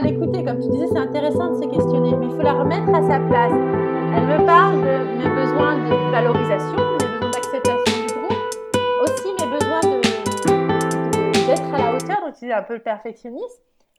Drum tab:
HH |--------------------------------|--------------------------------|--------------------------------|--------------------------------|
CP |--------------------------------|--------------------------------|--------------------------------|--------------------------------|
SD |--------------------------------|--------------------------------|--------------------------------|--------------------------------|

HH |x-----x-x---x---x---x-------x---|x-----x-x---x---x---x-------xxxx|x-----x-x---x---x---x-------x---|
CP |----------------x---------------|------------------------x-------|----------------x---------------|
SD |----------------o---------------|------------------------o-------|----------------o---------------|